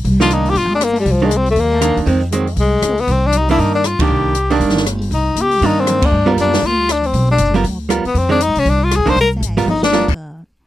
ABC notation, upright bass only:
X:1
M:4/4
L:1/8
Q:"Swing" 1/4=237
K:Gphr
V:1 name="Upright bass" clef=bass
C,,4 G,,,4 | C,,4 E,,3 E,, | F,,4 C,,2 _D,,2 | C,,4 G,,3 z |
C,,4 G,,,4 | C,,2 _D,,2 G,,3 F,, | G,,2 ^F,,2 D,,4 | =B,,,2 ^F,,,2 D,,3 z |
F,,2- (3F,, A,, C, C,,2- (3C,, E,, _D,, | C,,2 A,,,2 G,,,4 |]